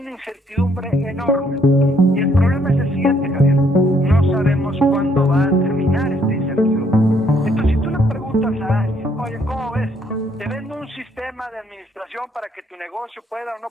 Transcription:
synth arpeggio sound
0.57 F#2
0.93 C#3
1.28 C#4
1.63 C#3
1.99 F#3
2.34 F#2
2.69 C#3
3.05 C#4
3.40 C#3
3.75 F#3
4.11 F#2
4.46 C#3
4.81 C#4
5.16 C#3
5.52 F#3
5.87 F#2
6.23 A2
6.58 A3
6.93 A2
7.28 D3
7.64 D2
7.99 A2
8.34 A3
8.69 A2
9.05 D3
9.40 D2
9.75 A2
10.10 A3
10.46 A2
10.81 C#3
11.16 D2
11.52 A3

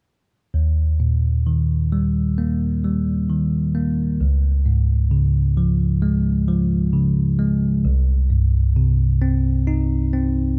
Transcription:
tine electric piano
0.54 D#2
1.00 A#2
1.47 D#3
1.92 G3
2.38 A#3
2.84 G3
3.30 D#3
3.75 A#3
4.21 C#2
4.66 G#2
5.11 C#3
5.57 F3
6.02 G#3
6.48 F3
6.93 C#3
7.39 G#3
7.85 C2
8.30 G2
8.76 C3
9.22 C4
9.67 D#4
10.13 C4

